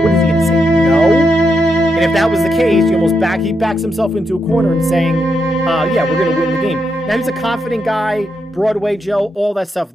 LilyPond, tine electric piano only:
<<
  \new Staff \with { instrumentName = "Tine electric piano" } { \time 4/4 \key c \major \tempo 4 = 50 <a e' c''>2 r8 <a e' a'>4. | <e c' b'>1 | }
  \new Staff \with { instrumentName = "Tine electric piano" } { \clef bass \time 4/4 \key c \major <e, e>1 | c,1 | }
>>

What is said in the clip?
What is he going to say? No. And if that was the case, you almost back he backs himself into a corner and saying, uh, yeah, we're gonna win the game. Now he's a confident guy, Broadway Joe, all that stuff.